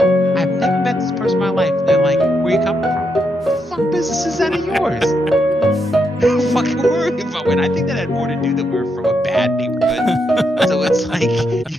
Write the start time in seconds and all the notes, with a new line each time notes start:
0.00 F#2 C#3 F#3 A#3 C#5
0.33 C#4
0.62 F#3 F#5
0.96 C#4
1.25 F#3 A#4
1.57 C#5
1.88 E2 B2 E3 G#3 C#5
2.20 B3 D#5
2.52 G#4 E5
2.83 B4 F#5
3.15 G#4 D#5
3.46 C#5
3.77 D#2 A#2 D#3 F#3 A#4
4.09 A#3
4.39 F#4
4.70 A#3
5.02 D#3 A#4
5.31 C#5
5.62 G#2 D#3 B3 C#5
5.92 D#3 D#5
6.22 B3 B4
6.53 D#4
6.84 G#4 B4
7.45 F#2 C#3 A#3 A#4
7.78 C#3
8.09 A#3
8.41 C#4
8.72 F#4
9.04 C#5
9.34 B2 D#5
9.67 D#4
9.81 E5
9.98 B3 F#5
10.29 D#4 D#5
10.59 F#3 C#5
10.90 D#4 B4
11.21 A#2 A#4
11.52 F#4